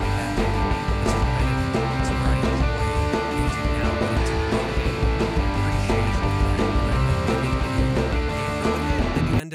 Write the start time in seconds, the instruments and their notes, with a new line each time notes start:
0.02 upright bass G1, distorted electric guitar G2 D3 G3, open hi-hat
0.20 upright bass G1, open hi-hat
0.37 upright bass G1, distorted electric guitar G2 D3 G3, snare, open hi-hat
0.53 distorted electric guitar G2 D3 G3, open hi-hat
0.62 kick
0.71 upright bass G1, distorted electric guitar G2 D3 G3, kick, open hi-hat
0.88 upright bass G1, kick, open hi-hat
1.05 upright bass G1, distorted electric guitar G2 D3 G3, snare, open hi-hat
1.22 upright bass B1, distorted electric guitar G2 D3 G3, kick, open hi-hat
1.39 upright bass C2, distorted electric guitar C3 G3 C4, kick, open hi-hat
1.57 upright bass E2, open hi-hat
1.73 upright bass C2, distorted electric guitar C3 G3 C4, snare, open hi-hat
1.91 distorted electric guitar C3 G3 C4, open hi-hat
2.00 kick
2.07 upright bass C2, distorted electric guitar C3 G3 C4, kick, open hi-hat
2.25 upright bass C2, kick, open hi-hat
2.42 upright bass C2, distorted electric guitar C3 G3 C4, snare, open hi-hat
2.60 upright bass D2, distorted electric guitar D3 A3 D4, kick, open hi-hat
2.78 upright bass D2, distorted electric guitar D3 A3 D4, open hi-hat
2.95 upright bass D2, open hi-hat
3.12 upright bass D2, distorted electric guitar D3 A3 D4, snare, open hi-hat
3.30 distorted electric guitar D3 A3 D4, open hi-hat
3.39 kick
3.47 upright bass D2, distorted electric guitar D3 A3 D4, kick, open hi-hat
3.65 upright bass D2, kick, open hi-hat
3.82 upright bass D2, distorted electric guitar D3 A3 D4, snare
3.99 upright bass G1, distorted electric guitar D3 A3 D4, snare
4.16 upright bass A1, distorted electric guitar A2 E3 A3, kick, crash
4.33 upright bass D2, open hi-hat
4.51 upright bass A1, distorted electric guitar A2 E3 A3, snare, open hi-hat
4.68 distorted electric guitar A2 E3 A3, open hi-hat
4.77 kick
4.86 upright bass A1, distorted electric guitar A2 E3 A3, kick, open hi-hat
5.03 upright bass A1, kick, open hi-hat
5.19 upright bass A1, distorted electric guitar A2 E3 A3, snare, open hi-hat
5.36 upright bass G1, distorted electric guitar G2 D3 G3, kick, open hi-hat
5.54 upright bass G1, distorted electric guitar G2 D3 G3, open hi-hat
5.72 upright bass G1, open hi-hat
5.88 upright bass G1, distorted electric guitar G2 D3 G3, snare, open hi-hat
6.05 distorted electric guitar G2 D3 G3, open hi-hat
6.15 kick
6.22 upright bass G1, distorted electric guitar G2 D3 G3, kick, open hi-hat
6.40 upright bass G1, kick, open hi-hat
6.57 upright bass G1, distorted electric guitar G2 D3 G3, snare, open hi-hat
6.74 upright bass G1, distorted electric guitar G2 D3 G3, kick, open hi-hat
6.92 upright bass C2, distorted electric guitar C3 G3 C4, kick, open hi-hat
7.09 upright bass E2, open hi-hat
7.26 upright bass C2, distorted electric guitar C3 G3 C4, snare, open hi-hat
7.43 distorted electric guitar C3 G3 C4, open hi-hat
7.53 kick
7.61 upright bass C2, distorted electric guitar C3 G3 C4, kick, open hi-hat
7.78 upright bass C2, kick, open hi-hat
7.95 upright bass C2, distorted electric guitar C3 G3 C4, snare, open hi-hat
8.12 upright bass D2, distorted electric guitar D3 A3 D4, kick, open hi-hat
8.29 upright bass D2, distorted electric guitar D3 A3 D4, open hi-hat
8.46 upright bass D2, open hi-hat
8.63 upright bass D#2, distorted electric guitar D3 A3 D4, snare, open hi-hat
8.80 distorted electric guitar D3 A3 D4, open hi-hat
8.90 kick
8.99 upright bass E1, distorted electric guitar E2 B2 E3, kick, snare
9.16 upright bass E1, high tom
9.33 upright bass E1, distorted electric guitar E2 B2 E3, mid tom